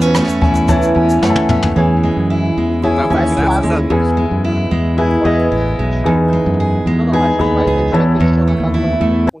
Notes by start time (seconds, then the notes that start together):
Already playing: E2 E4 B4 C#5 A5
0.01 C#4, shaker
0.15 A3, cross-stick, shaker
0.29 shaker
0.41 E2 E4 G#5, kick
0.55 shaker
0.68 E3 E4 B4 C#5 A5, kick, shaker
0.82 shaker
0.95 E2 C#4 G#5
1.10 shaker
1.22 F#2 A3 E4 B4 C#5 F#5 G#5, snare
1.30 A5
1.36 high tom
1.49 E2 C#4 E5, mid tom
1.63 D#2, floor tom
1.75 E2 E3 E4 G#4 C#5 G#5
2.03 G#3
2.17 F#2
2.30 E4
2.57 E2 G#3
2.82 E4 G#4 C#5 G#5
3.10 D#2 C#4 E4 G#4 C#5 G#5
3.37 C#2 E4
3.63 D#2 G#3
3.89 E2 E4 G#4 B4 G#5
4.17 G#3
4.31 F#2
4.44 E4
4.71 E2 G#3
4.97 E4 G#4 B4 G#5
5.23 E2 B3 E4 G#4 B4 D#5
5.51 A1 E4
5.79 B1 G#3
6.04 E2 D#4 G#4 B4 G#5
6.33 G#3
6.46 F#2
6.60 G#4
6.86 E2 G#3
7.12 D#4 G#4 B4 G#5
7.39 D#2 B3 D#4 G#4 B4 B5
7.66 C#2 G#4
7.92 E2 E4 B4 C#5 A5
8.20 E2
8.48 A3
8.60 D#2
8.74 E4
9.00 E2 A3
9.26 E4